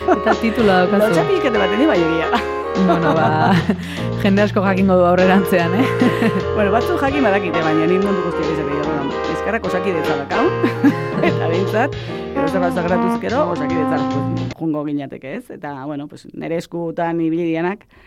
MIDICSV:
0, 0, Header, 1, 7, 480
1, 0, Start_track
1, 0, Tempo, 405132
1, 864, Time_signature, 4, 2, 24, 8
1, 17213, End_track
2, 0, Start_track
2, 0, Title_t, "Saxophone section"
2, 0, Program_c, 0, 65
2, 0, Note_on_c, 0, 56, 72
2, 0, Note_on_c, 0, 63, 75
2, 0, Note_on_c, 0, 66, 76
2, 0, Note_on_c, 0, 73, 82
2, 720, Note_off_c, 0, 66, 0
2, 722, Note_off_c, 0, 56, 0
2, 723, Note_off_c, 0, 73, 0
2, 724, Note_off_c, 0, 63, 0
2, 735, Note_on_c, 0, 60, 78
2, 741, Note_on_c, 0, 68, 81
2, 741, Note_on_c, 0, 75, 90
2, 745, Note_on_c, 0, 66, 78
2, 1194, Note_off_c, 0, 66, 0
2, 1197, Note_off_c, 0, 60, 0
2, 1200, Note_off_c, 0, 68, 0
2, 1200, Note_off_c, 0, 75, 0
2, 1204, Note_on_c, 0, 70, 81
2, 1204, Note_on_c, 0, 77, 91
2, 1208, Note_on_c, 0, 66, 78
2, 1212, Note_on_c, 0, 61, 81
2, 1357, Note_off_c, 0, 70, 0
2, 1357, Note_off_c, 0, 77, 0
2, 1359, Note_off_c, 0, 66, 0
2, 1361, Note_off_c, 0, 61, 0
2, 1374, Note_on_c, 0, 66, 84
2, 1374, Note_on_c, 0, 68, 88
2, 1375, Note_on_c, 0, 60, 88
2, 1379, Note_on_c, 0, 75, 95
2, 1806, Note_off_c, 0, 68, 0
2, 1807, Note_off_c, 0, 60, 0
2, 1807, Note_off_c, 0, 66, 0
2, 1809, Note_off_c, 0, 75, 0
2, 1853, Note_on_c, 0, 63, 80
2, 1854, Note_on_c, 0, 72, 82
2, 1855, Note_on_c, 0, 68, 91
2, 1857, Note_on_c, 0, 78, 92
2, 2286, Note_off_c, 0, 63, 0
2, 2287, Note_off_c, 0, 68, 0
2, 2287, Note_off_c, 0, 72, 0
2, 2288, Note_off_c, 0, 78, 0
2, 2317, Note_on_c, 0, 66, 83
2, 2319, Note_on_c, 0, 61, 84
2, 2319, Note_on_c, 0, 77, 101
2, 2322, Note_on_c, 0, 70, 88
2, 2603, Note_off_c, 0, 66, 0
2, 2604, Note_off_c, 0, 61, 0
2, 2604, Note_off_c, 0, 77, 0
2, 2606, Note_off_c, 0, 70, 0
2, 2643, Note_on_c, 0, 75, 87
2, 2648, Note_on_c, 0, 60, 73
2, 2650, Note_on_c, 0, 66, 72
2, 2654, Note_on_c, 0, 68, 77
2, 2712, Note_off_c, 0, 75, 0
2, 2716, Note_off_c, 0, 60, 0
2, 2718, Note_off_c, 0, 66, 0
2, 2721, Note_off_c, 0, 68, 0
2, 2800, Note_on_c, 0, 61, 75
2, 2801, Note_on_c, 0, 72, 89
2, 2803, Note_on_c, 0, 65, 79
2, 2807, Note_on_c, 0, 56, 76
2, 3085, Note_off_c, 0, 61, 0
2, 3085, Note_off_c, 0, 72, 0
2, 3087, Note_off_c, 0, 65, 0
2, 3089, Note_off_c, 0, 56, 0
2, 3121, Note_on_c, 0, 58, 80
2, 3123, Note_on_c, 0, 63, 83
2, 3126, Note_on_c, 0, 67, 78
2, 3131, Note_on_c, 0, 73, 90
2, 4070, Note_off_c, 0, 58, 0
2, 4071, Note_off_c, 0, 63, 0
2, 4073, Note_off_c, 0, 67, 0
2, 4075, Note_off_c, 0, 73, 0
2, 6182, Note_on_c, 0, 62, 72
2, 6183, Note_on_c, 0, 56, 76
2, 6184, Note_on_c, 0, 65, 69
2, 6186, Note_on_c, 0, 70, 83
2, 6612, Note_off_c, 0, 56, 0
2, 6612, Note_off_c, 0, 62, 0
2, 6613, Note_off_c, 0, 65, 0
2, 6614, Note_off_c, 0, 70, 0
2, 6664, Note_on_c, 0, 68, 81
2, 6670, Note_on_c, 0, 65, 80
2, 6671, Note_on_c, 0, 72, 87
2, 6672, Note_on_c, 0, 58, 78
2, 7602, Note_off_c, 0, 58, 0
2, 7602, Note_off_c, 0, 68, 0
2, 7603, Note_off_c, 0, 65, 0
2, 7609, Note_off_c, 0, 72, 0
2, 7616, Note_on_c, 0, 58, 80
2, 7617, Note_on_c, 0, 65, 75
2, 7617, Note_on_c, 0, 68, 81
2, 7619, Note_on_c, 0, 74, 92
2, 8349, Note_off_c, 0, 58, 0
2, 8349, Note_off_c, 0, 65, 0
2, 8349, Note_off_c, 0, 68, 0
2, 8350, Note_off_c, 0, 74, 0
2, 8422, Note_on_c, 0, 60, 81
2, 8427, Note_on_c, 0, 66, 90
2, 8427, Note_on_c, 0, 75, 99
2, 8433, Note_on_c, 0, 68, 80
2, 8850, Note_off_c, 0, 60, 0
2, 8852, Note_off_c, 0, 66, 0
2, 8852, Note_off_c, 0, 75, 0
2, 8856, Note_off_c, 0, 68, 0
2, 8917, Note_on_c, 0, 61, 79
2, 8918, Note_on_c, 0, 70, 85
2, 8920, Note_on_c, 0, 77, 101
2, 8922, Note_on_c, 0, 66, 81
2, 8979, Note_off_c, 0, 61, 0
2, 8980, Note_off_c, 0, 70, 0
2, 8981, Note_off_c, 0, 77, 0
2, 8983, Note_off_c, 0, 66, 0
2, 9051, Note_on_c, 0, 75, 101
2, 9057, Note_on_c, 0, 60, 90
2, 9057, Note_on_c, 0, 66, 89
2, 9061, Note_on_c, 0, 68, 90
2, 9487, Note_off_c, 0, 75, 0
2, 9490, Note_off_c, 0, 60, 0
2, 9490, Note_off_c, 0, 66, 0
2, 9492, Note_off_c, 0, 68, 0
2, 9531, Note_on_c, 0, 72, 90
2, 9533, Note_on_c, 0, 56, 82
2, 9533, Note_on_c, 0, 63, 76
2, 9537, Note_on_c, 0, 66, 77
2, 9813, Note_off_c, 0, 63, 0
2, 9813, Note_off_c, 0, 72, 0
2, 9814, Note_off_c, 0, 56, 0
2, 9815, Note_off_c, 0, 66, 0
2, 9851, Note_on_c, 0, 63, 74
2, 9852, Note_on_c, 0, 70, 86
2, 9861, Note_on_c, 0, 54, 73
2, 9861, Note_on_c, 0, 60, 78
2, 9994, Note_off_c, 0, 60, 0
2, 9995, Note_off_c, 0, 54, 0
2, 9999, Note_off_c, 0, 63, 0
2, 10003, Note_off_c, 0, 70, 0
2, 10007, Note_on_c, 0, 68, 86
2, 10008, Note_on_c, 0, 60, 74
2, 10009, Note_on_c, 0, 54, 74
2, 10013, Note_on_c, 0, 63, 79
2, 10307, Note_off_c, 0, 63, 0
2, 10312, Note_off_c, 0, 60, 0
2, 10312, Note_off_c, 0, 68, 0
2, 10313, Note_off_c, 0, 54, 0
2, 10315, Note_on_c, 0, 66, 76
2, 10317, Note_on_c, 0, 72, 84
2, 10322, Note_on_c, 0, 63, 73
2, 10327, Note_on_c, 0, 56, 72
2, 10453, Note_off_c, 0, 63, 0
2, 10463, Note_off_c, 0, 66, 0
2, 10464, Note_off_c, 0, 72, 0
2, 10465, Note_on_c, 0, 70, 86
2, 10468, Note_on_c, 0, 63, 77
2, 10470, Note_off_c, 0, 56, 0
2, 10470, Note_on_c, 0, 55, 73
2, 10470, Note_on_c, 0, 61, 75
2, 10672, Note_off_c, 0, 70, 0
2, 10673, Note_off_c, 0, 63, 0
2, 10674, Note_off_c, 0, 61, 0
2, 10674, Note_on_c, 0, 71, 72
2, 10675, Note_off_c, 0, 55, 0
2, 10782, Note_off_c, 0, 71, 0
2, 10786, Note_on_c, 0, 72, 96
2, 10788, Note_on_c, 0, 67, 85
2, 10789, Note_on_c, 0, 58, 82
2, 10795, Note_on_c, 0, 63, 83
2, 11264, Note_off_c, 0, 72, 0
2, 11265, Note_off_c, 0, 58, 0
2, 11265, Note_off_c, 0, 67, 0
2, 11268, Note_off_c, 0, 63, 0
2, 11453, Note_on_c, 0, 67, 72
2, 11454, Note_on_c, 0, 63, 75
2, 11459, Note_on_c, 0, 58, 78
2, 11460, Note_on_c, 0, 73, 86
2, 11733, Note_off_c, 0, 63, 0
2, 11733, Note_off_c, 0, 67, 0
2, 11736, Note_off_c, 0, 58, 0
2, 11737, Note_off_c, 0, 73, 0
2, 11764, Note_on_c, 0, 72, 91
2, 11767, Note_on_c, 0, 61, 76
2, 11767, Note_on_c, 0, 65, 77
2, 11771, Note_on_c, 0, 56, 75
2, 11905, Note_off_c, 0, 61, 0
2, 11918, Note_off_c, 0, 72, 0
2, 11918, Note_on_c, 0, 55, 74
2, 11919, Note_on_c, 0, 61, 69
2, 11920, Note_off_c, 0, 65, 0
2, 11921, Note_on_c, 0, 63, 72
2, 11922, Note_off_c, 0, 56, 0
2, 11922, Note_on_c, 0, 70, 80
2, 12057, Note_off_c, 0, 55, 0
2, 12058, Note_off_c, 0, 61, 0
2, 12059, Note_off_c, 0, 63, 0
2, 12060, Note_off_c, 0, 70, 0
2, 12247, Note_on_c, 0, 63, 80
2, 12249, Note_on_c, 0, 72, 94
2, 12253, Note_on_c, 0, 67, 72
2, 12254, Note_on_c, 0, 58, 80
2, 12681, Note_off_c, 0, 63, 0
2, 12682, Note_off_c, 0, 72, 0
2, 12684, Note_off_c, 0, 67, 0
2, 12685, Note_off_c, 0, 58, 0
2, 12723, Note_on_c, 0, 63, 69
2, 12723, Note_on_c, 0, 70, 81
2, 12728, Note_on_c, 0, 55, 72
2, 12735, Note_on_c, 0, 61, 72
2, 12878, Note_off_c, 0, 63, 0
2, 12878, Note_off_c, 0, 70, 0
2, 12880, Note_off_c, 0, 55, 0
2, 12881, Note_off_c, 0, 61, 0
2, 12895, Note_on_c, 0, 61, 73
2, 12897, Note_on_c, 0, 65, 74
2, 12897, Note_on_c, 0, 72, 85
2, 12900, Note_on_c, 0, 56, 76
2, 13184, Note_off_c, 0, 65, 0
2, 13194, Note_off_c, 0, 61, 0
2, 13196, Note_off_c, 0, 72, 0
2, 13197, Note_off_c, 0, 56, 0
2, 13198, Note_on_c, 0, 65, 71
2, 13198, Note_on_c, 0, 68, 70
2, 13201, Note_on_c, 0, 74, 84
2, 13202, Note_on_c, 0, 58, 68
2, 14148, Note_off_c, 0, 65, 0
2, 14148, Note_off_c, 0, 68, 0
2, 14150, Note_off_c, 0, 58, 0
2, 14150, Note_off_c, 0, 74, 0
2, 17213, End_track
3, 0, Start_track
3, 0, Title_t, "Grand piano"
3, 0, Program_c, 1, 0
3, 684, Note_on_c, 1, 48, 64
3, 701, Note_on_c, 1, 77, 62
3, 702, Note_on_c, 1, 70, 58
3, 712, Note_on_c, 1, 72, 73
3, 1304, Note_off_c, 1, 48, 0
3, 1312, Note_off_c, 1, 77, 0
3, 1313, Note_off_c, 1, 70, 0
3, 1318, Note_off_c, 1, 72, 0
3, 3564, Note_on_c, 1, 55, 64
3, 3573, Note_on_c, 1, 48, 60
3, 3585, Note_on_c, 1, 65, 62
3, 3587, Note_on_c, 1, 70, 70
3, 4185, Note_off_c, 1, 55, 0
3, 4189, Note_off_c, 1, 48, 0
3, 4195, Note_off_c, 1, 65, 0
3, 4196, Note_off_c, 1, 70, 0
3, 4700, Note_on_c, 1, 58, 62
3, 4707, Note_on_c, 1, 63, 54
3, 4717, Note_on_c, 1, 68, 53
3, 4722, Note_on_c, 1, 72, 65
3, 4985, Note_off_c, 1, 58, 0
3, 4989, Note_off_c, 1, 63, 0
3, 4994, Note_off_c, 1, 68, 0
3, 4997, Note_off_c, 1, 72, 0
3, 5503, Note_on_c, 1, 60, 56
3, 5509, Note_on_c, 1, 65, 53
3, 5513, Note_on_c, 1, 70, 53
3, 5523, Note_on_c, 1, 74, 64
3, 5651, Note_off_c, 1, 60, 0
3, 5654, Note_off_c, 1, 65, 0
3, 5656, Note_off_c, 1, 70, 0
3, 5661, Note_off_c, 1, 74, 0
3, 7110, Note_on_c, 1, 60, 65
3, 7111, Note_on_c, 1, 65, 58
3, 7125, Note_on_c, 1, 70, 57
3, 7135, Note_on_c, 1, 74, 69
3, 7391, Note_off_c, 1, 60, 0
3, 7392, Note_off_c, 1, 65, 0
3, 7399, Note_off_c, 1, 70, 0
3, 7404, Note_off_c, 1, 74, 0
3, 8845, Note_on_c, 1, 58, 64
3, 8847, Note_on_c, 1, 63, 60
3, 8853, Note_on_c, 1, 68, 60
3, 8869, Note_on_c, 1, 72, 71
3, 9003, Note_off_c, 1, 58, 0
3, 9004, Note_off_c, 1, 63, 0
3, 9007, Note_off_c, 1, 68, 0
3, 9015, Note_off_c, 1, 72, 0
3, 10463, Note_on_c, 1, 53, 67
3, 10471, Note_on_c, 1, 58, 60
3, 10477, Note_on_c, 1, 63, 58
3, 10493, Note_on_c, 1, 67, 70
3, 10748, Note_off_c, 1, 53, 0
3, 10752, Note_off_c, 1, 58, 0
3, 10755, Note_off_c, 1, 63, 0
3, 10763, Note_off_c, 1, 67, 0
3, 12387, Note_on_c, 1, 53, 62
3, 12391, Note_on_c, 1, 58, 57
3, 12400, Note_on_c, 1, 63, 59
3, 12404, Note_on_c, 1, 67, 69
3, 12669, Note_off_c, 1, 53, 0
3, 12671, Note_off_c, 1, 58, 0
3, 12676, Note_off_c, 1, 63, 0
3, 12678, Note_off_c, 1, 67, 0
3, 13176, Note_on_c, 1, 50, 66
3, 13188, Note_on_c, 1, 55, 60
3, 13190, Note_on_c, 1, 60, 59
3, 13201, Note_on_c, 1, 62, 75
3, 13327, Note_off_c, 1, 50, 0
3, 13333, Note_off_c, 1, 55, 0
3, 13334, Note_off_c, 1, 60, 0
3, 13340, Note_off_c, 1, 62, 0
3, 14303, Note_on_c, 1, 53, 58
3, 14314, Note_on_c, 1, 58, 49
3, 14320, Note_on_c, 1, 63, 51
3, 14333, Note_on_c, 1, 67, 65
3, 14586, Note_off_c, 1, 53, 0
3, 14592, Note_off_c, 1, 58, 0
3, 14595, Note_off_c, 1, 63, 0
3, 14601, Note_off_c, 1, 67, 0
3, 17177, Note_on_c, 1, 58, 55
3, 17213, Note_off_c, 1, 58, 0
3, 17213, End_track
4, 0, Start_track
4, 0, Title_t, "Trombone"
4, 0, Program_c, 2, 57
4, 14641, Note_on_c, 2, 61, 88
4, 14805, Note_on_c, 2, 60, 78
4, 14822, Note_off_c, 2, 61, 0
4, 15129, Note_on_c, 2, 57, 80
4, 15147, Note_off_c, 2, 60, 0
4, 15291, Note_on_c, 2, 58, 89
4, 15309, Note_off_c, 2, 57, 0
4, 15592, Note_off_c, 2, 58, 0
4, 15614, Note_on_c, 2, 49, 47
4, 15799, Note_on_c, 2, 53, 73
4, 15804, Note_off_c, 2, 49, 0
4, 16062, Note_off_c, 2, 53, 0
4, 16069, Note_on_c, 2, 60, 90
4, 17142, Note_off_c, 2, 60, 0
4, 17213, End_track
5, 0, Start_track
5, 0, Title_t, "Upright bass"
5, 0, Program_c, 3, 32
5, 0, Note_on_c, 3, 39, 92
5, 814, Note_off_c, 3, 39, 0
5, 870, Note_on_c, 3, 36, 85
5, 1780, Note_off_c, 3, 36, 0
5, 1827, Note_on_c, 3, 39, 92
5, 2739, Note_off_c, 3, 39, 0
5, 2783, Note_on_c, 3, 39, 87
5, 3697, Note_off_c, 3, 39, 0
5, 3754, Note_on_c, 3, 34, 92
5, 4197, Note_off_c, 3, 34, 0
5, 4232, Note_on_c, 3, 41, 77
5, 4675, Note_off_c, 3, 41, 0
5, 4715, Note_on_c, 3, 34, 92
5, 5623, Note_off_c, 3, 34, 0
5, 5660, Note_on_c, 3, 29, 87
5, 6576, Note_off_c, 3, 29, 0
5, 6630, Note_on_c, 3, 34, 82
5, 7542, Note_off_c, 3, 34, 0
5, 7603, Note_on_c, 3, 29, 91
5, 8508, Note_off_c, 3, 29, 0
5, 8550, Note_on_c, 3, 32, 81
5, 9462, Note_off_c, 3, 32, 0
5, 9494, Note_on_c, 3, 39, 93
5, 10247, Note_off_c, 3, 39, 0
5, 10296, Note_on_c, 3, 40, 70
5, 10453, Note_off_c, 3, 40, 0
5, 10476, Note_on_c, 3, 39, 85
5, 11384, Note_off_c, 3, 39, 0
5, 11432, Note_on_c, 3, 43, 91
5, 12342, Note_off_c, 3, 43, 0
5, 12369, Note_on_c, 3, 46, 88
5, 13124, Note_off_c, 3, 46, 0
5, 13339, Note_on_c, 3, 46, 91
5, 14254, Note_off_c, 3, 46, 0
5, 14296, Note_on_c, 3, 39, 81
5, 14763, Note_off_c, 3, 39, 0
5, 14770, Note_on_c, 3, 41, 94
5, 15242, Note_off_c, 3, 41, 0
5, 15251, Note_on_c, 3, 43, 85
5, 15723, Note_off_c, 3, 43, 0
5, 15731, Note_on_c, 3, 31, 89
5, 16203, Note_off_c, 3, 31, 0
5, 16222, Note_on_c, 3, 32, 85
5, 16689, Note_off_c, 3, 32, 0
5, 16706, Note_on_c, 3, 34, 94
5, 17171, Note_off_c, 3, 34, 0
5, 17213, End_track
6, 0, Start_track
6, 0, Title_t, "Muted upright bass strokes"
6, 13172, Note_on_c, 9, 29, 41
6, 13290, Note_off_c, 9, 29, 0
6, 17213, End_track
7, 0, Start_track
7, 0, Title_t, "Drums"
7, 382, Note_on_c, 9, 38, 72
7, 382, Note_on_c, 9, 44, 65
7, 382, Note_on_c, 9, 51, 63
7, 500, Note_off_c, 9, 38, 0
7, 500, Note_off_c, 9, 44, 0
7, 500, Note_off_c, 9, 51, 0
7, 698, Note_on_c, 9, 49, 76
7, 699, Note_on_c, 9, 36, 81
7, 816, Note_off_c, 9, 49, 0
7, 817, Note_off_c, 9, 36, 0
7, 1186, Note_on_c, 9, 38, 45
7, 1305, Note_off_c, 9, 38, 0
7, 1349, Note_on_c, 9, 38, 63
7, 1349, Note_on_c, 9, 44, 59
7, 1349, Note_on_c, 9, 51, 65
7, 1468, Note_off_c, 9, 38, 0
7, 1468, Note_off_c, 9, 44, 0
7, 1468, Note_off_c, 9, 51, 0
7, 1664, Note_on_c, 9, 51, 43
7, 1783, Note_off_c, 9, 51, 0
7, 1829, Note_on_c, 9, 51, 61
7, 1947, Note_off_c, 9, 51, 0
7, 2305, Note_on_c, 9, 38, 72
7, 2305, Note_on_c, 9, 44, 56
7, 2305, Note_on_c, 9, 51, 74
7, 2424, Note_off_c, 9, 38, 0
7, 2424, Note_off_c, 9, 44, 0
7, 2424, Note_off_c, 9, 51, 0
7, 2786, Note_on_c, 9, 51, 61
7, 2905, Note_off_c, 9, 51, 0
7, 3257, Note_on_c, 9, 38, 66
7, 3257, Note_on_c, 9, 44, 57
7, 3257, Note_on_c, 9, 51, 70
7, 3376, Note_off_c, 9, 38, 0
7, 3376, Note_off_c, 9, 44, 0
7, 3376, Note_off_c, 9, 51, 0
7, 3578, Note_on_c, 9, 51, 48
7, 3697, Note_off_c, 9, 51, 0
7, 3746, Note_on_c, 9, 51, 59
7, 3864, Note_off_c, 9, 51, 0
7, 4219, Note_on_c, 9, 38, 69
7, 4219, Note_on_c, 9, 44, 65
7, 4219, Note_on_c, 9, 51, 70
7, 4338, Note_off_c, 9, 38, 0
7, 4338, Note_off_c, 9, 44, 0
7, 4338, Note_off_c, 9, 51, 0
7, 4537, Note_on_c, 9, 51, 48
7, 4656, Note_off_c, 9, 51, 0
7, 4699, Note_on_c, 9, 51, 65
7, 4817, Note_off_c, 9, 51, 0
7, 4865, Note_on_c, 9, 38, 30
7, 4984, Note_off_c, 9, 38, 0
7, 5017, Note_on_c, 9, 38, 43
7, 5136, Note_off_c, 9, 38, 0
7, 5175, Note_on_c, 9, 38, 61
7, 5175, Note_on_c, 9, 44, 52
7, 5175, Note_on_c, 9, 51, 61
7, 5294, Note_off_c, 9, 38, 0
7, 5294, Note_off_c, 9, 44, 0
7, 5294, Note_off_c, 9, 51, 0
7, 5653, Note_on_c, 9, 51, 62
7, 5771, Note_off_c, 9, 51, 0
7, 6139, Note_on_c, 9, 38, 72
7, 6139, Note_on_c, 9, 44, 62
7, 6139, Note_on_c, 9, 51, 67
7, 6257, Note_off_c, 9, 38, 0
7, 6257, Note_off_c, 9, 44, 0
7, 6257, Note_off_c, 9, 51, 0
7, 6455, Note_on_c, 9, 51, 48
7, 6573, Note_off_c, 9, 51, 0
7, 6623, Note_on_c, 9, 51, 67
7, 6742, Note_off_c, 9, 51, 0
7, 6932, Note_on_c, 9, 51, 49
7, 7051, Note_off_c, 9, 51, 0
7, 7104, Note_on_c, 9, 38, 66
7, 7104, Note_on_c, 9, 44, 50
7, 7104, Note_on_c, 9, 51, 63
7, 7223, Note_off_c, 9, 38, 0
7, 7223, Note_off_c, 9, 44, 0
7, 7223, Note_off_c, 9, 51, 0
7, 7419, Note_on_c, 9, 51, 42
7, 7537, Note_off_c, 9, 51, 0
7, 7580, Note_on_c, 9, 51, 61
7, 7699, Note_off_c, 9, 51, 0
7, 8064, Note_on_c, 9, 38, 71
7, 8064, Note_on_c, 9, 44, 58
7, 8064, Note_on_c, 9, 51, 71
7, 8183, Note_off_c, 9, 38, 0
7, 8183, Note_off_c, 9, 44, 0
7, 8183, Note_off_c, 9, 51, 0
7, 8380, Note_on_c, 9, 36, 89
7, 8381, Note_on_c, 9, 49, 75
7, 8499, Note_off_c, 9, 36, 0
7, 8500, Note_off_c, 9, 49, 0
7, 9025, Note_on_c, 9, 38, 65
7, 9025, Note_on_c, 9, 44, 59
7, 9025, Note_on_c, 9, 51, 68
7, 9144, Note_off_c, 9, 38, 0
7, 9144, Note_off_c, 9, 44, 0
7, 9144, Note_off_c, 9, 51, 0
7, 9338, Note_on_c, 9, 51, 42
7, 9457, Note_off_c, 9, 51, 0
7, 9500, Note_on_c, 9, 51, 59
7, 9618, Note_off_c, 9, 51, 0
7, 9986, Note_on_c, 9, 38, 71
7, 9986, Note_on_c, 9, 44, 59
7, 9986, Note_on_c, 9, 51, 72
7, 10104, Note_off_c, 9, 38, 0
7, 10104, Note_off_c, 9, 44, 0
7, 10104, Note_off_c, 9, 51, 0
7, 10464, Note_on_c, 9, 51, 62
7, 10583, Note_off_c, 9, 51, 0
7, 10776, Note_on_c, 9, 38, 59
7, 10895, Note_off_c, 9, 38, 0
7, 10947, Note_on_c, 9, 38, 70
7, 10947, Note_on_c, 9, 44, 47
7, 10947, Note_on_c, 9, 51, 65
7, 11066, Note_off_c, 9, 38, 0
7, 11066, Note_off_c, 9, 44, 0
7, 11066, Note_off_c, 9, 51, 0
7, 11421, Note_on_c, 9, 51, 66
7, 11540, Note_off_c, 9, 51, 0
7, 11897, Note_on_c, 9, 38, 73
7, 11897, Note_on_c, 9, 44, 50
7, 11897, Note_on_c, 9, 51, 73
7, 12016, Note_off_c, 9, 38, 0
7, 12016, Note_off_c, 9, 44, 0
7, 12016, Note_off_c, 9, 51, 0
7, 12212, Note_on_c, 9, 38, 86
7, 12212, Note_on_c, 9, 51, 68
7, 12331, Note_off_c, 9, 38, 0
7, 12331, Note_off_c, 9, 51, 0
7, 12863, Note_on_c, 9, 44, 51
7, 12863, Note_on_c, 9, 47, 47
7, 12982, Note_off_c, 9, 44, 0
7, 12982, Note_off_c, 9, 47, 0
7, 13176, Note_on_c, 9, 47, 73
7, 13294, Note_off_c, 9, 47, 0
7, 13335, Note_on_c, 9, 38, 67
7, 13454, Note_off_c, 9, 38, 0
7, 13655, Note_on_c, 9, 38, 90
7, 13773, Note_off_c, 9, 38, 0
7, 13813, Note_on_c, 9, 38, 57
7, 13813, Note_on_c, 9, 44, 53
7, 13932, Note_off_c, 9, 38, 0
7, 13932, Note_off_c, 9, 44, 0
7, 14126, Note_on_c, 9, 49, 72
7, 14130, Note_on_c, 9, 36, 73
7, 14244, Note_off_c, 9, 49, 0
7, 14248, Note_off_c, 9, 36, 0
7, 14776, Note_on_c, 9, 44, 52
7, 14776, Note_on_c, 9, 51, 63
7, 14894, Note_off_c, 9, 44, 0
7, 14894, Note_off_c, 9, 51, 0
7, 14945, Note_on_c, 9, 38, 30
7, 15064, Note_off_c, 9, 38, 0
7, 15103, Note_on_c, 9, 38, 42
7, 15221, Note_off_c, 9, 38, 0
7, 15261, Note_on_c, 9, 51, 58
7, 15379, Note_off_c, 9, 51, 0
7, 15579, Note_on_c, 9, 51, 47
7, 15697, Note_off_c, 9, 51, 0
7, 15747, Note_on_c, 9, 44, 70
7, 15747, Note_on_c, 9, 51, 72
7, 15866, Note_off_c, 9, 44, 0
7, 15866, Note_off_c, 9, 51, 0
7, 16060, Note_on_c, 9, 51, 47
7, 16178, Note_off_c, 9, 51, 0
7, 16226, Note_on_c, 9, 51, 65
7, 16345, Note_off_c, 9, 51, 0
7, 16538, Note_on_c, 9, 38, 54
7, 16656, Note_off_c, 9, 38, 0
7, 16710, Note_on_c, 9, 44, 58
7, 16710, Note_on_c, 9, 51, 60
7, 16829, Note_off_c, 9, 44, 0
7, 16829, Note_off_c, 9, 51, 0
7, 17023, Note_on_c, 9, 38, 42
7, 17023, Note_on_c, 9, 51, 46
7, 17141, Note_off_c, 9, 38, 0
7, 17141, Note_off_c, 9, 51, 0
7, 17213, End_track
0, 0, End_of_file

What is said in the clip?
Eta tituloa daukazu. Lotxa pixkete bat endi, bai egia da. bueno, ba, jende asko jakingo du aurrerantzean, eh? bueno, batzu jakin badakite, baina ni mundu guztiari izate, bueno, eskarrak osakidetza dakaun, eta behintzat, edo zer gauza geratu zikero, osakidetzara jungo ginateke ez, eta, bueno, pues, nire eskutan ibilidianak,